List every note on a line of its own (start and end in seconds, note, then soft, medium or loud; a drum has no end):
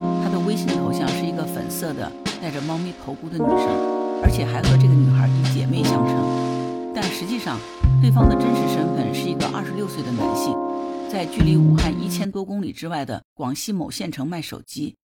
0.00 1.85 F3 medium
0.00 3.43 G#3 soft
0.00 3.45 C4 soft
0.00 3.46 D#4 soft
0.00 0.69 F4 soft
0.68 3.45 C#4 soft
0.68 3.46 F4 soft
0.68 snare soft
1.07 brush sweep soft
1.07 snare soft
2.26 brush sweep soft
2.26 snare soft
3.39 5.80 A#3 soft
3.44 5.82 D4 soft
3.44 5.83 D#4 soft
3.44 brush sweep soft
3.51 5.86 F#4 soft
4.25 4.63 A#2 medium
4.63 6.60 C3 medium
4.63 brush sweep soft
4.63 snare medium
5.44 snare soft
5.76 8.17 A3 soft
5.76 8.19 C4 soft
5.83 8.21 D#4 soft
5.83 brush sweep soft
5.83 snare soft
5.88 8.19 F4 soft
7.02 brush sweep soft
7.02 snare soft
7.83 8.20 C3 medium
8.19 12.25 G#3 soft
8.19 12.25 C4 soft
8.19 10.17 C#4 soft
8.19 10.20 F4 medium
8.19 brush sweep soft
8.24 10.18 C#3 medium
9.40 brush sweep soft
9.40 snare soft
10.18 12.25 C#4 soft
10.18 12.25 D#4 soft
10.18 12.25 F4 soft
10.59 brush sweep soft
11.40 11.77 D#3 medium
11.78 12.25 F3 medium
11.78 brush sweep soft
11.78 snare soft